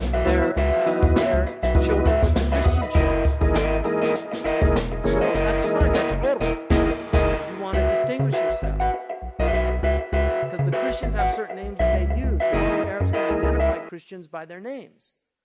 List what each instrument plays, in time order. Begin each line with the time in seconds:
Already playing: analog synth bass B1
0.13 clean electric guitar F#4 B4 E5, closed hi-hat
0.25 analog synth bass C#2, tonewheel organ E3 F#3 B3 E4, muted clean electric guitar stroke, snare, closed hi-hat
0.43 muted clean electric guitar stroke, closed hi-hat
0.56 analog synth bass C#2, clean electric guitar F#4 B4 E5, closed hi-hat
0.72 closed hi-hat
0.85 tonewheel organ E3 F#3 B3 D#4, closed hi-hat
1.02 analog synth bass E2, muted clean electric guitar stroke, kick, closed hi-hat
1.16 clean electric guitar F#4 B4 E5, snare
1.33 analog synth bass C#2, closed hi-hat
1.46 muted clean electric guitar stroke, closed hi-hat
1.62 analog synth bass B1, clean electric guitar F#4 B4 E5, snare, closed hi-hat
1.75 analog synth bass C#2, tonewheel organ E3 F#3 B3 D#4, muted clean electric guitar stroke, kick, closed hi-hat
1.92 muted clean electric guitar stroke, closed hi-hat
2.05 clean electric guitar F#4 B4 E5, kick, closed hi-hat
2.22 analog synth bass E2, muted clean electric guitar stroke, kick, snare, closed hi-hat
2.35 analog synth bass C#2, muted clean electric guitar stroke, snare
2.52 tonewheel organ D#4 B4, clean electric guitar F#4 B4 E5, snare
2.65 analog synth bass E2, tonewheel organ F#4 D#5, muted clean electric guitar stroke, kick, closed hi-hat
2.81 tonewheel organ D#4 B4, muted clean electric guitar stroke, closed hi-hat
2.95 analog synth bass F#1, clean electric guitar E4 A#4 D#5, kick, closed hi-hat
3.24 kick, closed hi-hat
3.41 analog synth bass G#1, tonewheel organ E3 G#3 A#3 D#4, muted clean electric guitar stroke, kick, closed hi-hat
3.54 analog synth bass G#1, clean electric guitar E4 A#4 D#5, snare
3.71 closed hi-hat
3.84 tonewheel organ E3 G#3 A#3 D#4, muted clean electric guitar stroke, closed hi-hat
4.02 clean electric guitar E4 A#4 D#5, snare, closed hi-hat
4.15 muted clean electric guitar stroke, closed hi-hat
4.32 muted clean electric guitar stroke, snare, closed hi-hat
4.44 analog synth bass F#1, clean electric guitar E4 A#4 D#5, closed hi-hat
4.61 analog synth bass F#1, tonewheel organ E3 G#3 A#3 D#4, muted clean electric guitar stroke, kick, closed hi-hat
4.74 analog synth bass E1, muted clean electric guitar stroke, snare
4.91 muted clean electric guitar stroke, closed hi-hat
5.04 analog synth bass F#1, tonewheel organ E3 G#3 A#3 C#4, snare, closed hi-hat
5.21 clean electric guitar E4 A#4 D#5, closed hi-hat
5.34 analog synth bass F#1, clean electric guitar E4 A#4 D#5, closed hi-hat
5.64 tonewheel organ E3 G#3 A#3 D#4, closed hi-hat
5.80 analog synth bass G#1, muted clean electric guitar stroke, kick, closed hi-hat
5.93 clean electric guitar E4 A#4 D#5, snare
6.10 analog synth bass F#1, closed hi-hat
6.24 muted clean electric guitar stroke, closed hi-hat
6.40 analog synth bass E1, clean electric guitar E4 A#4 D#5, snare, closed hi-hat
6.70 analog synth bass F#1, tonewheel organ E3 G#3 A#3 D#4, clean electric guitar E4 A#4 D#5, kick, snare, crash
7.13 analog synth bass F#1, tonewheel organ E3 G#3 A#3 D#4, clean electric guitar E4 A#4 D#5, kick, snare, crash
7.73 analog synth bass C#2, clean electric guitar F#4 B4 E5
8.04 analog synth bass C#3
8.19 analog synth bass C#3, muted clean electric guitar stroke
8.33 clean electric guitar F#4 B4 E5
8.49 analog synth bass G#1
8.62 analog synth bass G#1, muted clean electric guitar stroke
8.80 clean electric guitar F#4 B4 F#5
8.94 muted clean electric guitar stroke
9.10 muted clean electric guitar stroke
9.22 analog synth bass B1
9.39 analog synth bass B1, clean electric guitar F#4 B4 E5
9.52 analog synth bass B1, clean electric guitar F#4 B4 E5
9.70 muted clean electric guitar stroke
9.82 analog synth bass C#2, clean electric guitar F#4 B4 E5
9.99 muted clean electric guitar stroke
10.12 analog synth bass C#2, clean electric guitar F#4 B4 E5
10.42 analog synth bass C#3
10.59 analog synth bass C#3, muted clean electric guitar stroke
10.72 clean electric guitar F#4 B4 E5
10.89 analog synth bass G#1
11.03 analog synth bass G#1, muted clean electric guitar stroke
11.19 clean electric guitar F#4 B4 F#5
11.33 muted clean electric guitar stroke
11.50 muted clean electric guitar stroke
11.63 analog synth bass B1
11.79 analog synth bass B1, clean electric guitar F#4 B4 E5
11.93 analog synth bass C#2, muted clean electric guitar stroke
12.10 muted clean electric guitar stroke
12.23 analog synth bass C#2
12.40 clean electric guitar F#4 B4 E5
12.52 analog synth bass F#1, tonewheel organ E3 G#3 A#3 D#4, clean electric guitar E4 A#4 D#5
12.83 analog synth bass F#2
13.00 analog synth bass F#2, muted clean electric guitar stroke
13.13 clean electric guitar E4 A#4 D#5
13.29 analog synth bass C#2, tonewheel organ E3 G#3 A#3 D#4
13.43 analog synth bass C#2, muted clean electric guitar stroke
13.60 clean electric guitar E4 A#4 E5
13.73 muted clean electric guitar stroke